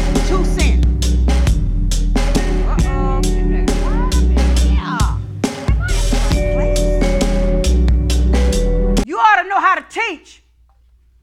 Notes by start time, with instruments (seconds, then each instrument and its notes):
Already playing: analog synth bass E1, clean electric guitar E3 G3 D4 F#4
0.15 analog synth bass E1, snare, closed hi-hat
0.59 analog synth bass B1, closed hi-hat
0.83 kick
1.02 closed hi-hat
1.28 snare
1.47 analog synth bass E1, kick, closed hi-hat
1.91 closed hi-hat
2.16 snare
2.35 clean electric guitar E3 G3 D4 F#4, snare, closed hi-hat
2.78 analog synth bass E1, clean electric guitar E3 G3 D4, kick, closed hi-hat
2.83 clean electric guitar F#4
3.23 closed hi-hat
3.68 analog synth bass E1, snare, closed hi-hat
4.12 analog synth bass B1, closed hi-hat
4.37 snare
4.56 analog synth bass B1, closed hi-hat
5.00 kick, closed hi-hat
5.44 snare, closed hi-hat
5.68 kick
5.88 analog synth bass E1, open hi-hat
6.12 snare
6.30 analog synth bass E1, clean electric guitar E3 G3, string machine G3 F#4, vibraphone D5, kick, closed hi-hat
6.34 clean electric guitar D4 F#4
6.76 closed hi-hat
7.01 vibraphone C#5, snare
7.21 analog synth bass E1, snare, closed hi-hat
7.64 analog synth bass B1, closed hi-hat
7.88 kick
8.10 closed hi-hat
8.33 vibraphone B4, snare
8.53 analog synth bass E1, closed hi-hat
8.97 snare, closed hi-hat